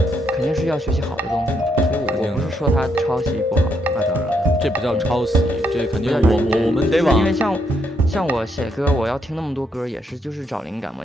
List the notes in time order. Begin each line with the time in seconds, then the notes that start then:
Already playing: A#4
0.12 cowbell, djembe slap, djembe tone, high conga
0.26 C5, bombo rim, djembe slap
0.40 A#4, cowbell, djembe slap
0.57 djembe tone, high conga
0.73 cowbell, djembe slap
0.88 bombo low, djembe slap, high conga, low conga, djembe bass
1.03 cowbell, djembe slap, high conga, djembe tone
1.18 bombo rim, cowbell, djembe slap, high conga
1.26 F5 G5
1.34 djembe slap
1.48 cowbell, djembe slap, high conga, djembe tone
1.59 D#5 F5
1.64 djembe slap
1.75 D#5, bombo rim, bombo low, cowbell, low conga
1.79 djembe bass
1.93 bombo rim, cowbell, djembe slap, djembe tone
2.06 C5, bombo rim, djembe slap, high conga
2.24 cowbell
2.37 high conga, djembe tone
2.53 cowbell
2.66 A#4, bombo low, djembe slap, high conga, low conga, djembe bass
2.82 djembe slap, djembe tone
2.95 A#4, bombo rim, cowbell
3.12 bombo rim, djembe slap
3.26 bombo rim, cowbell, djembe tone, high conga
3.38 C5
3.56 bombo rim, bombo low, cowbell, djembe bass, low conga
3.71 bombo rim, cowbell, djembe slap, djembe tone
3.84 C5, bombo rim, djembe slap, high conga
3.99 D#5, cowbell
4.15 djembe tone, high conga
4.28 F5, cowbell
4.45 D#5, bombo low, djembe slap, high conga, low conga, djembe bass
4.61 cowbell, djembe slap, djembe tone
4.75 bombo rim, cowbell
4.89 C5, bombo rim, djembe slap
5.05 bombo rim, cowbell, high conga, djembe tone
5.19 A#4
5.33 A#4, bombo rim, bombo low, cowbell, low conga, djembe bass
5.49 bombo rim, cowbell, djembe slap, djembe tone
5.59 A#4
5.64 G4, bombo rim, djembe slap, high conga
5.79 cowbell
5.93 high conga, djembe tone
6.08 cowbell
6.17 G4
6.22 F4, bombo low, djembe slap, high conga, djembe bass, low conga
6.38 cowbell, djembe slap, djembe tone
6.53 bombo rim, cowbell
6.62 D#4 F4
6.68 bombo rim, djembe slap
6.80 G4, bombo rim, cowbell, high conga, djembe tone
6.96 F4
7.10 D#4, bombo rim, bombo low, cowbell, djembe bass, low conga
7.26 cowbell, djembe slap, djembe tone
7.41 bombo rim, djembe slap
7.55 cowbell, djembe slap, high conga
7.70 bombo rim, djembe slap, high conga, djembe tone
7.84 cowbell
7.99 bombo low, djembe slap, low conga, djembe bass
8.13 cowbell, djembe slap, djembe tone
8.28 bombo rim, cowbell
8.58 bombo rim, cowbell, djembe slap, djembe tone
8.73 djembe slap
8.87 bombo low, cowbell, low conga, djembe bass